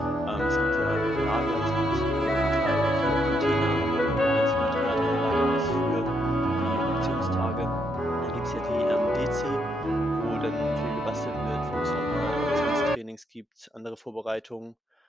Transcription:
Already playing: harmonium E3 D4 G#4, viola D4, hammered dulcimer E4
0.01 double bass E2, hammered dulcimer D4
0.37 double bass C#2, harmonium C#3 B3 E4, hammered dulcimer B3, viola E4, clarinet B4
0.58 hammered dulcimer C#4
0.77 double bass G#1, hammered dulcimer C#4
0.96 hammered dulcimer E4, clarinet A4
1.14 double bass C#2, hammered dulcimer C#4, clarinet G#4
1.34 hammered dulcimer B3
1.52 double bass G#1, hammered dulcimer C#4, clarinet E4
1.90 double bass C#2, hammered dulcimer C#4, clarinet F#4
2.10 clarinet G#4
2.28 double bass C#2, hammered dulcimer B3, clarinet E5
2.47 hammered dulcimer C#4
2.65 double bass G#1, hammered dulcimer C#4, clarinet D5
2.85 hammered dulcimer E4, clarinet C#5
3.03 double bass C#2, hammered dulcimer C#4, clarinet B4
3.23 hammered dulcimer B3
3.41 double bass G#1, hammered dulcimer C#4, clarinet G#4
3.79 double bass E2, hammered dulcimer C#4
3.99 clarinet B4
4.16 double bass A1, harmonium E3 A3 C#4, hammered dulcimer B3, viola C#4, clarinet C#5
4.36 hammered dulcimer C#4
4.55 double bass E2, hammered dulcimer C#4
4.74 hammered dulcimer E4, clarinet B4
4.93 double bass A1, hammered dulcimer C#4, clarinet A4
5.11 hammered dulcimer B3
5.30 double bass E2, hammered dulcimer C#4, clarinet G#4
5.68 double bass A1, hammered dulcimer C#4, clarinet F#4
5.88 clarinet E4
6.05 double bass B1, harmonium E3 B3, hammered dulcimer B3, viola C#4
6.24 hammered dulcimer C#4
6.43 double bass F#2, hammered dulcimer C#4
6.62 hammered dulcimer E4
6.81 double bass B1, hammered dulcimer C#4
7.00 hammered dulcimer B3
7.18 double bass F#2, hammered dulcimer C#4
7.56 double bass B1, hammered dulcimer C#4
7.92 double bass E2, harmonium E3 D4 F#4 G#4, viola G#3, hammered dulcimer B3, clarinet G#4
8.31 double bass B1, hammered dulcimer C#4
8.51 hammered dulcimer D4
8.69 double bass E2, hammered dulcimer D4, clarinet F#4
8.89 hammered dulcimer E4
8.97 clarinet F#4
9.07 double bass B1, clarinet B4
9.26 hammered dulcimer F#4
9.45 double bass A1, clarinet G#4, hammered dulcimer G#4
9.64 hammered dulcimer G#4
9.82 double bass D2, harmonium D3 B3, viola A3, hammered dulcimer B3, clarinet E4
10.20 double bass A1, hammered dulcimer C#4, clarinet D4
10.39 hammered dulcimer D4
10.58 double bass D2, hammered dulcimer D4
10.78 hammered dulcimer E4
10.95 double bass A1
11.15 hammered dulcimer F#4
11.33 double bass D2, hammered dulcimer G#4
11.53 hammered dulcimer G#4
11.71 double bass E2, harmonium E3 D4 G#4, hammered dulcimer B3, viola D4, clarinet B4
12.09 double bass B1, hammered dulcimer C#4
12.29 hammered dulcimer D4, clarinet A4
12.47 double bass E2, hammered dulcimer D4, clarinet G#4
12.67 hammered dulcimer E4
12.76 clarinet G#4
12.85 double bass B1, clarinet C#5

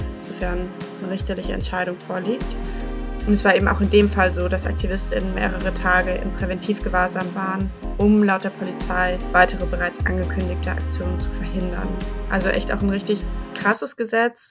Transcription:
Already playing: string section F3 C4, tine electric piano G#3 C4 D#4 F4
0.00 string section C#3, kick, ride
0.22 snare, shaker
0.40 sub bass F1, ride, shaker
0.62 shaker
0.80 snare, ride, shaker
1.02 tine electric piano G#3 C4 D#4 F4, shaker
1.20 kick, ride, shaker
1.42 sub bass D#1, tine electric piano G#3 C4 D#4 F4, snare, shaker
1.59 string section C#3 D#3 A#3 G4, kick, ride, shaker
1.83 shaker
1.99 ride, shaker
2.23 tine electric piano A#3 C#4 F4 G4, shaker
2.39 sub bass D#1, snare, ride, shaker
2.62 snare, shaker
2.79 tine electric piano A#3 C4 D#4, ride, shaker
2.83 tine electric piano G4
3.02 shaker
3.20 sub bass G#1, string section G#3 C4, ride, shaker
3.42 shaker
3.60 sub bass D#2, kick, ride, shaker
3.83 snare, shaker
4.00 snare, ride, shaker
4.22 tine electric piano A#3 C4 D#4 G4, snare, shaker
4.40 ride, shaker
4.62 sub bass D#2, tine electric piano A#3 C4 D#4 G4, shaker
4.80 sub bass F1, string section F3 G#3 D#4, kick, ride, shaker
5.03 shaker
5.19 ride, shaker
5.42 tine electric piano G#3 C4 D#4 G4, shaker
5.59 sub bass F1, snare, ride, shaker
5.83 shaker
5.98 tine electric piano G#3 C4 D#4, snare, ride, shaker
6.03 tine electric piano F4
6.22 shaker
6.40 string section C#3, kick, ride, shaker
6.63 snare, shaker
6.80 sub bass F1, ride, shaker
7.03 shaker
7.20 snare, ride, shaker
7.42 tine electric piano G#3 C4 D#4 F4, shaker
7.60 kick, ride, shaker
7.82 sub bass D#1, tine electric piano G#3 C4 D#4 F4, ride, shaker
8.00 string section C#3 D#3 A#3 G4, kick, ride, shaker
8.23 shaker
8.40 ride, shaker
8.62 tine electric piano A#3 C#4 F4 G4, shaker
8.80 sub bass D#1, snare, ride, shaker
9.03 snare, shaker
9.18 tine electric piano A#3 C4 D#4, ride, shaker
9.23 tine electric piano G4
9.42 shaker
9.60 sub bass G#1, string section G#3 C4, ride, shaker
9.83 shaker
10.00 sub bass D#2, kick, ride, shaker
10.22 tine electric piano A#3 C4 D#4 G4, snare, shaker
10.40 snare, ride, shaker
10.62 snare, shaker
10.80 ride, shaker
11.02 sub bass D#2, tine electric piano G#3 C4 D#4 G#4, shaker
11.19 sub bass F1, string section F3 G#3 D#4, kick, ride, shaker
11.43 shaker
11.60 ride, shaker
11.82 tine electric piano G#3 C4 D#4 G4, shaker
12.00 sub bass F1, snare, ride, shaker
12.22 shaker
12.38 tine electric piano G#3 C4 D#4, snare, ride, shaker
12.43 tine electric piano F4
12.63 shaker
12.79 string section C#3 C4, kick, ride, shaker
13.03 snare, shaker
13.20 sub bass F1, ride, shaker
13.44 shaker
13.61 snare, ride, shaker

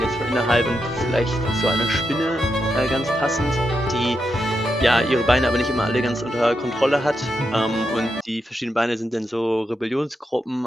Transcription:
Already playing: upright piano D4 F#4 A4
0.01 upright bass A1, upright piano F#3, accordion A4, fiddle A4, five-string banjo A4, bodhran
0.19 upright piano D4 F#4 A4, bodhran
0.32 upright piano D4 F#4 A4, accordion D5, fiddle D5, five-string banjo D5
0.45 fiddle C#5, bodhran
0.50 upright bass E1, upright piano E3, accordion C#5, five-string banjo C#5, bodhran
0.65 upright piano E4 G4 B4, fiddle B4, accordion B4
0.70 five-string banjo B4, bodhran
0.82 upright piano E4 G4 B4, five-string banjo G4, accordion G4, fiddle G4, bodhran
0.97 upright bass B1, upright piano B2, five-string banjo A4, fiddle A4, accordion A4
1.01 bodhran
1.15 upright piano E4 G4 B4, fiddle B4, five-string banjo B4, accordion B4, bodhran
1.29 upright piano E4 G4 B4, fiddle B4, five-string banjo B4, accordion B4, bodhran
1.41 fiddle E5, bodhran
1.45 upright bass A1, upright piano A3, five-string banjo E5, accordion E5, bodhran
1.63 upright piano E4 A4 C#5, bodhran
1.78 upright piano E4 A4 C#5, bodhran
1.94 upright bass E2, upright piano E3, bodhran
2.11 upright piano E4 A4 C#5, five-string banjo D5, bodhran
2.26 upright piano E4 A4 C#5, bodhran
2.35 fiddle C#5, bodhran
2.42 upright bass A1, upright piano A3, accordion C#5, five-string banjo C#5, bodhran
2.53 fiddle C#5
2.60 upright piano E4 A4 C#5, fiddle C#5, bodhran
2.65 accordion C#5, five-string banjo C#5
2.71 fiddle D5, accordion D5, five-string banjo D5
2.75 upright piano E4 A4 C#5, bodhran
2.88 upright bass E2, upright piano E3, fiddle E5, accordion E5, five-string banjo E5, bodhran
3.05 upright piano E4 A4, fiddle D5, accordion D5, bodhran
3.09 five-string banjo D5, upright piano E5
3.21 upright piano E4 A4 C#5, fiddle B4, bodhran
3.32 fiddle A4, bodhran
3.37 upright bass B1, upright piano B3, accordion A4, five-string banjo A4, bodhran
3.56 upright piano F#4 B4 D5, bodhran
3.69 upright piano F#4 B4 D5, fiddle G4, accordion G4, bodhran
3.73 five-string banjo G4
3.84 upright bass F#2, upright piano F#3, accordion A4, fiddle A4, five-string banjo A4, bodhran
4.02 upright piano F#4 B4 D5, bodhran
4.16 upright piano F#4 B4 D5, accordion B4, five-string banjo B4, fiddle B4, bodhran
4.32 upright bass A1, upright piano A3, fiddle A4, accordion A4, five-string banjo A4, bodhran
4.50 upright piano G4 A4 C#5, bodhran
4.65 upright piano G4 A4 C#5, five-string banjo D5, fiddle D5, accordion D5, bodhran
4.80 upright bass E2, upright piano E3, accordion E5, fiddle E5, five-string banjo E5, bodhran
4.97 upright piano G4 A4 C#5, five-string banjo D5, accordion D5, fiddle D5, bodhran
5.09 upright piano G4 A4, five-string banjo C#5 D5, accordion C#5
5.14 upright piano C#5, fiddle C#5, bodhran
5.20 bodhran
5.27 upright bass D2, upright piano D3, five-string banjo D5, fiddle D5, accordion D5, bodhran
5.45 upright piano D4 F#4 A4, bodhran
5.61 upright piano D4 F#4 A4, bodhran
5.76 upright bass A1, upright piano A3, bodhran
5.94 upright piano D4 F#4 A4, bodhran
6.08 upright piano D4 F#4 A4, bodhran
6.17 bodhran
6.24 cello D2, upright piano D3, accordion A4, fiddle A4
6.41 upright piano D4 E4 F#4, accordion F#4, fiddle F#4
6.55 upright piano D4 E4 F#4, accordion F#4
6.61 fiddle F#4
6.71 upright piano A2, accordion A4
6.76 fiddle A4
6.89 upright piano D4 E4 F#4
6.93 fiddle B4
7.04 upright piano D4 E4 F#4, accordion A4, fiddle A4
7.18 upright piano A2, accordion A4
7.24 fiddle A4
7.36 upright piano A3 C#4 E4, accordion B4
7.41 fiddle B4
7.52 upright piano A3 C#4 E4, accordion C#5
7.56 fiddle C#5
7.66 upright piano E2, accordion C#5
7.71 fiddle C#5
7.85 upright piano A3 C#4 E4, accordion D5, fiddle D5
7.98 upright piano A3 C#4 E4, accordion E5, fiddle F#5
8.04 fiddle E5
8.14 upright piano G2, accordion D5, fiddle D5

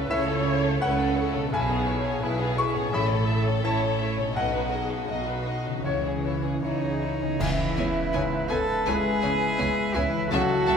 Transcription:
Already playing: grand piano C#2 C#3 E5 F#5, harp C#3 A3 E4 A4, violin section A3, viola section B4
0.09 double bass section C#2, cello section C#3, grand piano A3 E4 A4 E5, violin section C#4 E4 C#5, viola section C#5
0.27 violin section A3 C#4 A4
0.44 violin section C#4 E4 C#5
0.62 violin section A3 C#4 A4
0.80 double bass section C#2, cello section C#3, violin section C#4 E4 C#5, viola section B4, grand piano F#5
0.98 violin section A3 C#4 A4
1.15 violin section C#4 E4 C#5, viola section A4
1.33 harp B2, violin section A3 C#4 A4
1.39 harp B3
1.43 harp E4
1.48 harp G#4, violin section B4
1.52 grand piano B1 G#5, double bass section B1, cello section B2, violin section E4, viola section G#4
1.69 violin section B3 G#4
1.86 violin section E4 B4, viola section C#5
2.04 violin section B3 G#4
2.22 double bass section B1, cello section B2, violin section E4 B4, grand piano E4 G#4, viola section B4
2.39 violin section B3 G#4
2.57 violin section E4 B4, viola section G#4, grand piano C#6
2.75 harp A2, violin section B3 G#4
2.79 harp C#4
2.84 harp E4
2.88 double bass section A1, cello section A2, harp C#5, violin section E5
2.93 grand piano A1 B5, violin section A3 E4, viola section A4
3.09 violin section C#4 A4 C#5
3.26 violin section A3 E4 E5
3.45 violin section C#4 A4 C#5
3.62 double bass section A1, cello section A2, violin section A3 E4 E5, grand piano E4 C#5 A5, viola section C#5
3.81 violin section C#4 A4 C#5
3.98 violin section A3 E4 E5, viola section C#5
4.16 harp B2, violin section C#4 A4 C#5
4.22 harp B3
4.26 harp D#4
4.31 harp D#5
4.35 double bass section B1, grand piano B1 F#5, cello section B2, violin section D#4 F#4 D#5, viola section B4
4.51 violin section D#4 F#4 B4
4.71 violin section D#4 F#4 D#5, viola section G#4
4.90 violin section D#4 F#4 B4
5.08 double bass section B1, cello section B2, grand piano D#4 D#5, violin section D#4 F#4 D#5, viola section F#4
5.26 violin section D#4 F#4 B4
5.45 violin section D#4 F#4 D#5
5.66 harp C#3, violin section D#4 F#4 B4
5.71 harp E3
5.76 harp C#4
5.80 grand piano C#2, harp C#5
5.84 double bass section C#2, cello section C#3, viola section E3, violin section E4 C#5, grand piano C#5
6.04 violin section C#4 G#4
6.24 violin section E4 C#5
6.43 violin section C#4 G#4
6.61 double bass section C#2, cello section C#3, grand piano E3 C#5, cello D#4, french horn section D#4, violin section E4 C#5, flute section D#5
6.81 violin section C#4 G#4
7.01 violin section E4 C#5
7.21 harp C#3, violin section C#4 G#4
7.26 harp B3
7.31 harp E4
7.36 harp B4, violin section C#5
7.40 grand piano C#2, double bass section C#2, cello section C#3, french horn section E3, viola section B3, cello E4, cor anglais B4, flute section E5, clarinet E5, violin section G#5, concert bass drum, crash
7.77 double bass section C#2, cello section C#3, viola section B3, violin section C#5 G#5
8.14 double bass section C#2, grand piano G#2, cello section C#3, viola section B3, violin section C#5 G#5
8.49 double bass section C#2, cello section C#3, viola section B3, french horn section A4, cello A4, violin section C#5 G#5, flute section A5
8.86 double bass section C#2, cello section C#3, french horn section G#3, grand piano G#3 E4 B4, viola section B3, cello G#4, violin section C#5 G#5, flute section G#5
9.22 double bass section C#2, cello section C#3, viola section B3, violin section C#5 G#5
9.58 double bass section C#2, cello section C#3, viola section B3, violin section C#5 G#5
9.95 double bass section C#2, cello section C#3, french horn section E3, viola section B3, cello E4, violin section C#5 G#5, flute section E5
10.14 harp C#3
10.18 harp A3
10.22 harp E4
10.27 harp A4
10.31 grand piano C#2, double bass section C#2, cello section C#3, french horn section F#3, viola section A3, cello F#4, violin section E5 A5, flute section F#5, cor anglais A5
10.66 double bass section C#2, cello section C#3, viola section A3, violin section E5 A5

